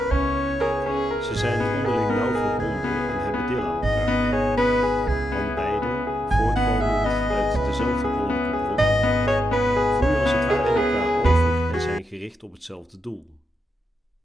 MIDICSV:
0, 0, Header, 1, 6, 480
1, 0, Start_track
1, 0, Tempo, 495050
1, 112, Time_signature, 5, 3, 24, 8
1, 11622, End_track
2, 0, Start_track
2, 0, Title_t, "Soprano saxophone"
2, 0, Program_c, 0, 64
2, 0, Note_on_c, 0, 71, 85
2, 108, Note_on_c, 0, 73, 79
2, 122, Note_off_c, 0, 71, 0
2, 1073, Note_off_c, 0, 73, 0
2, 1325, Note_on_c, 0, 68, 86
2, 1799, Note_on_c, 0, 71, 84
2, 1814, Note_off_c, 0, 68, 0
2, 2038, Note_on_c, 0, 70, 85
2, 2053, Note_off_c, 0, 71, 0
2, 2514, Note_off_c, 0, 70, 0
2, 2520, Note_on_c, 0, 68, 77
2, 3442, Note_off_c, 0, 68, 0
2, 3711, Note_on_c, 0, 75, 94
2, 4193, Note_on_c, 0, 73, 88
2, 4207, Note_off_c, 0, 75, 0
2, 4429, Note_off_c, 0, 73, 0
2, 4434, Note_on_c, 0, 71, 96
2, 4922, Note_on_c, 0, 68, 75
2, 4937, Note_off_c, 0, 71, 0
2, 5401, Note_off_c, 0, 68, 0
2, 6117, Note_on_c, 0, 80, 83
2, 6341, Note_off_c, 0, 80, 0
2, 6360, Note_on_c, 0, 78, 85
2, 6603, Note_on_c, 0, 76, 87
2, 6617, Note_off_c, 0, 78, 0
2, 6836, Note_on_c, 0, 75, 81
2, 6850, Note_off_c, 0, 76, 0
2, 7327, Note_on_c, 0, 71, 75
2, 7342, Note_off_c, 0, 75, 0
2, 7802, Note_off_c, 0, 71, 0
2, 8518, Note_on_c, 0, 75, 108
2, 8962, Note_off_c, 0, 75, 0
2, 8996, Note_on_c, 0, 73, 88
2, 9103, Note_off_c, 0, 73, 0
2, 9239, Note_on_c, 0, 71, 92
2, 9682, Note_off_c, 0, 71, 0
2, 9718, Note_on_c, 0, 73, 96
2, 10395, Note_off_c, 0, 73, 0
2, 10912, Note_on_c, 0, 71, 80
2, 11356, Note_off_c, 0, 71, 0
2, 11380, Note_on_c, 0, 68, 78
2, 11622, Note_off_c, 0, 68, 0
2, 11622, End_track
3, 0, Start_track
3, 0, Title_t, "Viola"
3, 0, Program_c, 1, 41
3, 584, Note_on_c, 1, 70, 82
3, 695, Note_off_c, 1, 70, 0
3, 837, Note_on_c, 1, 68, 81
3, 1283, Note_off_c, 1, 68, 0
3, 10180, Note_on_c, 1, 68, 88
3, 10236, Note_off_c, 1, 68, 0
3, 10318, Note_on_c, 1, 70, 98
3, 10442, Note_on_c, 1, 68, 94
3, 10457, Note_off_c, 1, 70, 0
3, 10915, Note_off_c, 1, 68, 0
3, 11622, End_track
4, 0, Start_track
4, 0, Title_t, "Grand piano"
4, 0, Program_c, 2, 0
4, 107, Note_on_c, 2, 61, 70
4, 482, Note_off_c, 2, 61, 0
4, 595, Note_on_c, 2, 68, 64
4, 781, Note_off_c, 2, 68, 0
4, 835, Note_on_c, 2, 61, 62
4, 1021, Note_off_c, 2, 61, 0
4, 1072, Note_on_c, 2, 70, 61
4, 1259, Note_off_c, 2, 70, 0
4, 1552, Note_on_c, 2, 59, 71
4, 1740, Note_off_c, 2, 59, 0
4, 1793, Note_on_c, 2, 68, 60
4, 1980, Note_off_c, 2, 68, 0
4, 2033, Note_on_c, 2, 59, 67
4, 2221, Note_off_c, 2, 59, 0
4, 2278, Note_on_c, 2, 68, 70
4, 2464, Note_off_c, 2, 68, 0
4, 2755, Note_on_c, 2, 59, 73
4, 2942, Note_off_c, 2, 59, 0
4, 2997, Note_on_c, 2, 68, 66
4, 3184, Note_off_c, 2, 68, 0
4, 3236, Note_on_c, 2, 59, 71
4, 3423, Note_off_c, 2, 59, 0
4, 3472, Note_on_c, 2, 68, 71
4, 3661, Note_off_c, 2, 68, 0
4, 3953, Note_on_c, 2, 59, 81
4, 4142, Note_off_c, 2, 59, 0
4, 4198, Note_on_c, 2, 68, 67
4, 4385, Note_off_c, 2, 68, 0
4, 4436, Note_on_c, 2, 59, 80
4, 4624, Note_off_c, 2, 59, 0
4, 4684, Note_on_c, 2, 68, 66
4, 4868, Note_off_c, 2, 68, 0
4, 5156, Note_on_c, 2, 59, 68
4, 5344, Note_off_c, 2, 59, 0
4, 5403, Note_on_c, 2, 68, 70
4, 5588, Note_off_c, 2, 68, 0
4, 5643, Note_on_c, 2, 59, 72
4, 5828, Note_off_c, 2, 59, 0
4, 5885, Note_on_c, 2, 68, 63
4, 6069, Note_off_c, 2, 68, 0
4, 6365, Note_on_c, 2, 59, 75
4, 6548, Note_off_c, 2, 59, 0
4, 6607, Note_on_c, 2, 68, 60
4, 6790, Note_off_c, 2, 68, 0
4, 6845, Note_on_c, 2, 59, 68
4, 7028, Note_off_c, 2, 59, 0
4, 7080, Note_on_c, 2, 68, 66
4, 7265, Note_off_c, 2, 68, 0
4, 7557, Note_on_c, 2, 59, 71
4, 7743, Note_off_c, 2, 59, 0
4, 7799, Note_on_c, 2, 68, 66
4, 7984, Note_off_c, 2, 68, 0
4, 8044, Note_on_c, 2, 59, 75
4, 8227, Note_off_c, 2, 59, 0
4, 8274, Note_on_c, 2, 68, 66
4, 8460, Note_off_c, 2, 68, 0
4, 8758, Note_on_c, 2, 59, 80
4, 8943, Note_off_c, 2, 59, 0
4, 8987, Note_on_c, 2, 68, 64
4, 9176, Note_off_c, 2, 68, 0
4, 9223, Note_on_c, 2, 59, 73
4, 9413, Note_off_c, 2, 59, 0
4, 9466, Note_on_c, 2, 68, 77
4, 9654, Note_off_c, 2, 68, 0
4, 9945, Note_on_c, 2, 59, 80
4, 10133, Note_off_c, 2, 59, 0
4, 10185, Note_on_c, 2, 68, 72
4, 10373, Note_off_c, 2, 68, 0
4, 10427, Note_on_c, 2, 59, 72
4, 10614, Note_off_c, 2, 59, 0
4, 10671, Note_on_c, 2, 68, 75
4, 10856, Note_off_c, 2, 68, 0
4, 10902, Note_on_c, 2, 59, 77
4, 11276, Note_off_c, 2, 59, 0
4, 11383, Note_on_c, 2, 66, 61
4, 11570, Note_off_c, 2, 66, 0
4, 11622, End_track
5, 0, Start_track
5, 0, Title_t, "Harmonium"
5, 0, Program_c, 3, 20
5, 0, Note_on_c, 3, 59, 62
5, 0, Note_on_c, 3, 64, 71
5, 109, Note_on_c, 3, 49, 59
5, 1291, Note_off_c, 3, 64, 0
5, 1293, Note_off_c, 3, 59, 0
5, 1302, Note_off_c, 3, 49, 0
5, 1314, Note_on_c, 3, 56, 61
5, 1314, Note_on_c, 3, 63, 67
5, 1319, Note_on_c, 3, 47, 62
5, 2497, Note_on_c, 3, 64, 72
5, 2500, Note_on_c, 3, 49, 65
5, 2505, Note_off_c, 3, 56, 0
5, 2505, Note_off_c, 3, 63, 0
5, 2508, Note_off_c, 3, 47, 0
5, 2510, Note_on_c, 3, 59, 60
5, 3697, Note_off_c, 3, 64, 0
5, 3699, Note_off_c, 3, 49, 0
5, 3703, Note_off_c, 3, 59, 0
5, 3715, Note_on_c, 3, 47, 72
5, 3717, Note_on_c, 3, 56, 60
5, 3718, Note_on_c, 3, 63, 76
5, 4906, Note_off_c, 3, 47, 0
5, 4907, Note_off_c, 3, 56, 0
5, 4907, Note_off_c, 3, 63, 0
5, 4910, Note_on_c, 3, 49, 68
5, 4910, Note_on_c, 3, 59, 59
5, 4916, Note_on_c, 3, 64, 73
5, 6103, Note_off_c, 3, 49, 0
5, 6103, Note_off_c, 3, 59, 0
5, 6106, Note_off_c, 3, 64, 0
5, 6138, Note_on_c, 3, 63, 68
5, 6139, Note_on_c, 3, 47, 64
5, 6142, Note_on_c, 3, 56, 64
5, 7316, Note_off_c, 3, 47, 0
5, 7316, Note_off_c, 3, 63, 0
5, 7318, Note_off_c, 3, 56, 0
5, 7324, Note_on_c, 3, 59, 60
5, 7325, Note_on_c, 3, 64, 84
5, 7327, Note_on_c, 3, 49, 69
5, 8507, Note_off_c, 3, 59, 0
5, 8507, Note_off_c, 3, 64, 0
5, 8508, Note_off_c, 3, 49, 0
5, 8527, Note_on_c, 3, 63, 74
5, 8529, Note_on_c, 3, 56, 64
5, 8531, Note_on_c, 3, 47, 63
5, 9705, Note_on_c, 3, 59, 63
5, 9707, Note_off_c, 3, 63, 0
5, 9708, Note_off_c, 3, 56, 0
5, 9709, Note_off_c, 3, 47, 0
5, 9710, Note_on_c, 3, 64, 84
5, 9711, Note_on_c, 3, 49, 64
5, 10894, Note_off_c, 3, 59, 0
5, 10896, Note_off_c, 3, 64, 0
5, 10897, Note_off_c, 3, 49, 0
5, 11622, End_track
6, 0, Start_track
6, 0, Title_t, "Upright bass"
6, 0, Program_c, 4, 32
6, 106, Note_on_c, 4, 37, 66
6, 1288, Note_off_c, 4, 37, 0
6, 1313, Note_on_c, 4, 32, 68
6, 2493, Note_off_c, 4, 32, 0
6, 2509, Note_on_c, 4, 37, 67
6, 3691, Note_off_c, 4, 37, 0
6, 3713, Note_on_c, 4, 32, 71
6, 4893, Note_off_c, 4, 32, 0
6, 4915, Note_on_c, 4, 37, 72
6, 6093, Note_off_c, 4, 37, 0
6, 6118, Note_on_c, 4, 32, 70
6, 7294, Note_off_c, 4, 32, 0
6, 7314, Note_on_c, 4, 37, 72
6, 8490, Note_off_c, 4, 37, 0
6, 8515, Note_on_c, 4, 32, 73
6, 9688, Note_off_c, 4, 32, 0
6, 9706, Note_on_c, 4, 37, 73
6, 10882, Note_off_c, 4, 37, 0
6, 10901, Note_on_c, 4, 40, 76
6, 11622, Note_off_c, 4, 40, 0
6, 11622, End_track
0, 0, End_of_file